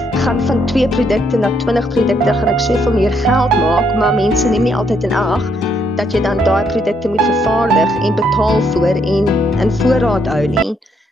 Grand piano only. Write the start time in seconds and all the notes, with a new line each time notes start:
Already playing: F5
2.21 F5
2.47 F5
3.25 F#5
3.51 G#5
3.77 F5
4.03 F#5
6.39 E5
7.19 G#5
7.70 A5
8.22 B5
10.57 E5